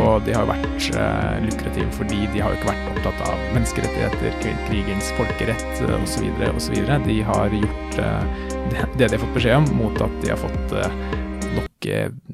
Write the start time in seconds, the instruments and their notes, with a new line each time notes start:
Already playing: sub bass C#2, grand piano F3 C#4 D#4, string quartet D#4 C#5 F5
0.05 cello C#4, string quartet G5, kick
0.34 grand piano C#4, closed hi-hat
0.63 grand piano D#4, kick, cross-stick
0.92 grand piano F3, closed hi-hat
1.21 grand piano F3, cello A#3, kick
1.50 cello G#3, grand piano C#4, closed hi-hat
1.80 kick, cross-stick
2.08 grand piano C#4, cello F4, closed hi-hat
2.38 sub bass C2, grand piano D#4, cello D#4, string quartet C5 A#5, kick
2.67 grand piano G3, closed hi-hat
2.96 grand piano G3, cello D#4, kick, cross-stick
3.25 grand piano C4, closed hi-hat
3.55 cello F4, kick
3.84 grand piano C4, cello G4, closed hi-hat
4.12 grand piano D#4, cello F4, kick, cross-stick
4.42 grand piano G3, closed hi-hat
4.71 grand piano G3, cello D#4, kick
5.00 grand piano C4, closed hi-hat
5.30 kick, cross-stick
5.59 grand piano C4, closed hi-hat
5.88 cello C4, grand piano D#4, kick
6.17 cello A#3, grand piano G4, closed hi-hat
6.46 grand piano D#4, kick, cross-stick
6.75 cello G#3, grand piano D#4, closed hi-hat
7.05 sub bass C2, cello G3, kick
7.33 grand piano G4, closed hi-hat
7.63 grand piano D#4, cello D#4, kick, cross-stick
7.92 grand piano G3, closed hi-hat
8.21 grand piano G3, cello C4, kick
8.50 grand piano C4, closed hi-hat
8.79 kick, cross-stick
9.08 cello C#4, grand piano G4, closed hi-hat
9.37 cello C4, grand piano D#4, string quartet F5, kick
9.66 grand piano G3, cello A#3, closed hi-hat
9.96 grand piano G3, kick, cross-stick
10.25 cello G#3, grand piano C4, closed hi-hat
10.54 cello G3, kick
10.83 grand piano G4, closed hi-hat
11.12 grand piano D#4, kick, cross-stick
11.41 grand piano G3, cello D#4, closed hi-hat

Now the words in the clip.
og de har jo vært eh, lukrative fordi de har jo ikke vært opptatt av menneskerettigheter, krigens folkerett eh, mm. osv. osv. De har gjort eh, det, det de har fått beskjed om, mot at de har fått nok eh,